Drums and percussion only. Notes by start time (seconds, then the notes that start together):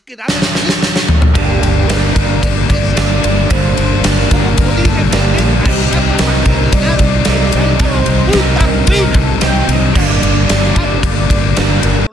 0.28 snare
0.42 snare
0.55 snare
0.69 snare
0.82 snare
0.96 snare
1.08 mid tom
1.22 mid tom
1.35 kick, ride
1.63 ride
1.90 snare, ride
2.16 kick, ride
2.43 kick, ride
2.70 kick, ride
2.97 snare, ride
3.24 ride
3.50 kick, ride
3.77 ride
4.04 snare, ride
4.19 snare
4.31 kick, ride
4.58 kick, ride
4.85 kick, ride
5.12 snare, ride
5.38 ride
5.65 kick, crash
5.93 ride
6.19 snare, ride
6.33 snare
6.46 kick, ride
6.72 kick, ride
6.99 kick, ride
7.25 snare, ride
7.52 ride
7.79 kick, ride
8.06 ride
8.33 snare, ride
8.60 kick, ride
8.87 kick, ride
9.14 kick, ride
9.41 snare, ride
9.69 ride
9.95 kick, crash
10.23 ride
10.49 snare, ride
10.64 snare
10.76 kick, ride
11.03 kick, ride
11.30 kick, ride
11.57 snare, ride
11.83 ride